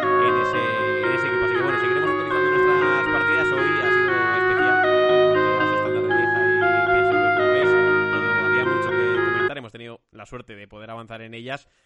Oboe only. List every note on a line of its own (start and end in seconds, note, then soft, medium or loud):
0.03 0.30 C#5 medium
0.29 0.53 C5 medium
0.54 1.05 C5 medium
1.03 1.57 A#4 medium
1.55 1.62 G#4 medium
1.60 1.70 F#4 medium
1.69 2.05 G#4 medium
2.06 2.33 C#5 medium
2.32 2.83 C5 medium
2.82 3.06 A#4 medium
3.07 3.59 A#4 medium
3.58 3.82 G#4 medium
3.83 4.10 G#4 medium
4.08 4.60 F#4 medium
4.58 4.85 F#5 medium
4.84 5.34 D#5 medium
5.35 5.58 C5 medium
5.60 5.83 C5 medium
6.10 6.57 G#5 medium
6.62 6.85 F5 medium
6.88 7.11 F5 medium
7.13 7.41 F5 medium
7.39 7.64 D#5 medium
7.63 8.64 A#4 medium
8.66 8.88 C5 medium
8.91 9.14 A#4 medium
9.17 9.49 G#4 medium